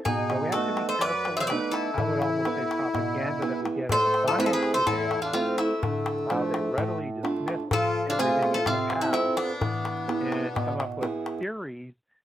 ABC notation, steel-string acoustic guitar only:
X:1
M:4/4
L:1/8
Q:1/4=126
K:Am
V:1 name="Steel-string acoustic guitar"
B,,2 [A,B,^D]2 ^F,,2 [A,B,D]2 | E,2 [B,EB]2 B,,2 [B,E^G]2 | A,,2 [A,CE]2 E,,2 [A,CE]2 | D,2 [F,A,D]2 A,,2 [A,DF]2 |
F,2 [A,CF]2 C,2 [CFA]2 | E,2 [B,E^G]2 B,,2 [B,EG]2 |]